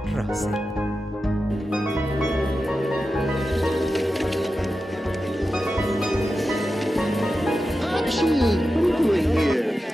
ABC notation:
X:1
M:4/4
L:1/16
Q:"Swing 16ths" 1/4=126
K:G#m
V:1 name="Steel pan"
[=cg]2 [Af]2 [^Bg]2 [Bg]8 [fd'] [e^c'] | [eb]2 [ec']4 [ca]2 [ca]2 [Bg] [db]3 [ca]2- | [ca]2 z12 [fd'] [ec'] | [db]2 [fd']4 [db]4 [ca]2 [da]2 [Bg]2- |
[Bg]2 [Af]2 [Bg]2 [Bg]8 [ec'] [db] |]
V:2 name="Steel pan"
z2 [DG^B] [DGB]2 z [DGB]2 z [DGB] [DGd]2 z2 [DGB]2 | z2 [EGc] [EGc]2 z [EGc]2 z [EGc] [EGB]2 z2 [EGA]2 | z2 [FAc] [FAc]2 z [FAc]2 z [FAc] [FAc]2 z2 [FAc]2 | z2 [DGB] [DGA]2 z [DGB]2 z [DGB] [DGc]2 z2 [DGA]2 |
z2 [EGB] [EGB]2 z [EGB]2 z [EGB] [EGB]2 z2 [EGB]2 |]
V:3 name="Upright bass" clef=bass
G,,,3 G,,,3 G,,,4 G,,,3 G,,3 | C,,3 C,,3 C,,4 C,,3 E,,3 | F,,3 F,,3 F,,4 F,,3 F,,3 | G,,3 G,,3 G,,4 G,,3 ^E,,3 |
E,,3 E,,3 E,,4 E,,3 E,,3 |]